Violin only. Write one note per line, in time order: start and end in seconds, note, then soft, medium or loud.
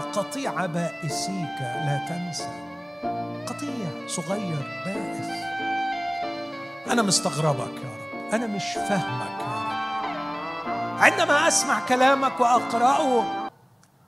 0.00 0.77 D5 medium
0.78 1.11 E5 medium
1.10 1.44 F5 medium
1.42 2.07 G5 medium
2.06 2.41 F5 medium
2.39 2.68 C#5 medium
2.69 3.36 D5 medium
3.34 3.69 E5 medium
3.68 4.01 D5 medium
4.00 4.34 C#5 medium
4.32 4.62 D5 medium
4.63 4.98 E5 medium
4.96 5.30 F5 medium
5.28 5.35 G5 medium
5.34 5.43 F5 medium
5.42 5.93 G5 loud
5.92 6.24 F5 loud
6.22 6.54 D5 loud
6.52 6.87 C#5 medium
6.86 7.17 D5 medium
7.16 7.50 E5 medium
7.48 7.83 D5 medium
7.81 8.38 C#5 medium
8.37 8.46 G5 medium
8.44 8.76 F5 medium
8.76 9.09 G5 loud
9.07 9.39 A5 medium
9.40 9.72 A5 loud
9.70 10.04 G5 loud
10.03 10.35 D5 medium
10.34 10.64 E5 medium
10.65 10.95 F5 medium
10.97 11.26 G5 loud
11.28 11.61 G5 loud
11.60 11.87 F5 medium
11.85 11.94 D5 medium
11.92 12.27 C#5 loud
12.25 12.32 E5 medium
12.31 12.40 F5 medium
12.38 12.55 E5 medium
12.56 12.85 F5 medium
12.87 13.49 G5 loud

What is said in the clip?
قطيع بائسيك لا تنسى. قطيع صغير بائس. أنا مستغربك يا رب. أنا مش فاهمك يا رب. عندما أسمع كلامك وأقرأه